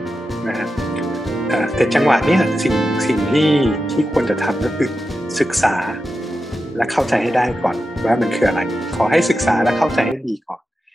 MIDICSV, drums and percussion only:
0, 0, Header, 1, 2, 480
1, 0, Start_track
1, 0, Key_signature, -2, "major"
1, 0, Tempo, 479233
1, 296, Time_signature, 2, 2, 24, 8
1, 10133, End_track
2, 0, Start_track
2, 0, Title_t, "Drums"
2, 55, Note_on_c, 9, 38, 48
2, 155, Note_off_c, 9, 38, 0
2, 295, Note_on_c, 9, 35, 61
2, 295, Note_on_c, 9, 38, 63
2, 395, Note_off_c, 9, 35, 0
2, 395, Note_off_c, 9, 38, 0
2, 534, Note_on_c, 9, 38, 50
2, 634, Note_off_c, 9, 38, 0
2, 658, Note_on_c, 9, 38, 55
2, 758, Note_off_c, 9, 38, 0
2, 777, Note_on_c, 9, 35, 77
2, 777, Note_on_c, 9, 38, 71
2, 878, Note_off_c, 9, 35, 0
2, 878, Note_off_c, 9, 38, 0
2, 1016, Note_on_c, 9, 38, 47
2, 1116, Note_off_c, 9, 38, 0
2, 1137, Note_on_c, 9, 38, 46
2, 1237, Note_off_c, 9, 38, 0
2, 1257, Note_on_c, 9, 35, 76
2, 1257, Note_on_c, 9, 38, 60
2, 1358, Note_off_c, 9, 35, 0
2, 1358, Note_off_c, 9, 38, 0
2, 1498, Note_on_c, 9, 38, 48
2, 1598, Note_off_c, 9, 38, 0
2, 1737, Note_on_c, 9, 35, 71
2, 1837, Note_off_c, 9, 35, 0
2, 1978, Note_on_c, 9, 38, 50
2, 2079, Note_off_c, 9, 38, 0
2, 2217, Note_on_c, 9, 35, 69
2, 2217, Note_on_c, 9, 38, 63
2, 2317, Note_off_c, 9, 35, 0
2, 2317, Note_off_c, 9, 38, 0
2, 2457, Note_on_c, 9, 38, 50
2, 2557, Note_off_c, 9, 38, 0
2, 2579, Note_on_c, 9, 38, 56
2, 2679, Note_off_c, 9, 38, 0
2, 2697, Note_on_c, 9, 35, 77
2, 2697, Note_on_c, 9, 38, 73
2, 2797, Note_off_c, 9, 35, 0
2, 2797, Note_off_c, 9, 38, 0
2, 2938, Note_on_c, 9, 38, 44
2, 3039, Note_off_c, 9, 38, 0
2, 3059, Note_on_c, 9, 38, 52
2, 3159, Note_off_c, 9, 38, 0
2, 3178, Note_on_c, 9, 35, 66
2, 3178, Note_on_c, 9, 38, 62
2, 3178, Note_on_c, 9, 49, 25
2, 3278, Note_off_c, 9, 35, 0
2, 3278, Note_off_c, 9, 38, 0
2, 3278, Note_off_c, 9, 49, 0
2, 3419, Note_on_c, 9, 38, 49
2, 3519, Note_off_c, 9, 38, 0
2, 3658, Note_on_c, 9, 35, 73
2, 3758, Note_off_c, 9, 35, 0
2, 3897, Note_on_c, 9, 38, 48
2, 3997, Note_off_c, 9, 38, 0
2, 4138, Note_on_c, 9, 35, 63
2, 4138, Note_on_c, 9, 38, 58
2, 4238, Note_off_c, 9, 35, 0
2, 4238, Note_off_c, 9, 38, 0
2, 4377, Note_on_c, 9, 38, 48
2, 4478, Note_off_c, 9, 38, 0
2, 4497, Note_on_c, 9, 38, 51
2, 4597, Note_off_c, 9, 38, 0
2, 4616, Note_on_c, 9, 35, 68
2, 4616, Note_on_c, 9, 38, 69
2, 4717, Note_off_c, 9, 35, 0
2, 4717, Note_off_c, 9, 38, 0
2, 4859, Note_on_c, 9, 38, 49
2, 4959, Note_off_c, 9, 38, 0
2, 4980, Note_on_c, 9, 38, 52
2, 5080, Note_off_c, 9, 38, 0
2, 5097, Note_on_c, 9, 35, 62
2, 5097, Note_on_c, 9, 38, 64
2, 5198, Note_off_c, 9, 35, 0
2, 5198, Note_off_c, 9, 38, 0
2, 5338, Note_on_c, 9, 38, 46
2, 5438, Note_off_c, 9, 38, 0
2, 5575, Note_on_c, 9, 35, 68
2, 5675, Note_off_c, 9, 35, 0
2, 5814, Note_on_c, 9, 38, 40
2, 5914, Note_off_c, 9, 38, 0
2, 6050, Note_on_c, 9, 35, 58
2, 6050, Note_on_c, 9, 38, 49
2, 6151, Note_off_c, 9, 35, 0
2, 6151, Note_off_c, 9, 38, 0
2, 6532, Note_on_c, 9, 35, 63
2, 6532, Note_on_c, 9, 38, 64
2, 6632, Note_off_c, 9, 35, 0
2, 6632, Note_off_c, 9, 38, 0
2, 7012, Note_on_c, 9, 35, 66
2, 7012, Note_on_c, 9, 38, 58
2, 7012, Note_on_c, 9, 49, 36
2, 7112, Note_off_c, 9, 35, 0
2, 7112, Note_off_c, 9, 38, 0
2, 7112, Note_off_c, 9, 49, 0
2, 7256, Note_on_c, 9, 38, 43
2, 7356, Note_off_c, 9, 38, 0
2, 7494, Note_on_c, 9, 35, 71
2, 7594, Note_off_c, 9, 35, 0
2, 7734, Note_on_c, 9, 38, 48
2, 7834, Note_off_c, 9, 38, 0
2, 7973, Note_on_c, 9, 35, 69
2, 7973, Note_on_c, 9, 38, 55
2, 8074, Note_off_c, 9, 35, 0
2, 8074, Note_off_c, 9, 38, 0
2, 8215, Note_on_c, 9, 38, 45
2, 8316, Note_off_c, 9, 38, 0
2, 8333, Note_on_c, 9, 38, 52
2, 8433, Note_off_c, 9, 38, 0
2, 8455, Note_on_c, 9, 35, 74
2, 8455, Note_on_c, 9, 38, 71
2, 8555, Note_off_c, 9, 35, 0
2, 8555, Note_off_c, 9, 38, 0
2, 8697, Note_on_c, 9, 38, 45
2, 8797, Note_off_c, 9, 38, 0
2, 8818, Note_on_c, 9, 38, 53
2, 8918, Note_off_c, 9, 38, 0
2, 8936, Note_on_c, 9, 35, 68
2, 8936, Note_on_c, 9, 38, 57
2, 9036, Note_off_c, 9, 35, 0
2, 9036, Note_off_c, 9, 38, 0
2, 9179, Note_on_c, 9, 38, 51
2, 9279, Note_off_c, 9, 38, 0
2, 9420, Note_on_c, 9, 35, 76
2, 9520, Note_off_c, 9, 35, 0
2, 9659, Note_on_c, 9, 38, 53
2, 9759, Note_off_c, 9, 38, 0
2, 9900, Note_on_c, 9, 35, 64
2, 9900, Note_on_c, 9, 38, 63
2, 10000, Note_off_c, 9, 35, 0
2, 10000, Note_off_c, 9, 38, 0
2, 10133, End_track
0, 0, End_of_file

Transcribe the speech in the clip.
นะฮะแต่จังหวะนี้สิ่งสิ่งที่ที่ควรจะทำก็คือศึกษาและเข้าใจให้ได้ก่อน ว่ามันคืออะไรขอให้ศึกษาและเข้าใจให้ดีก่อน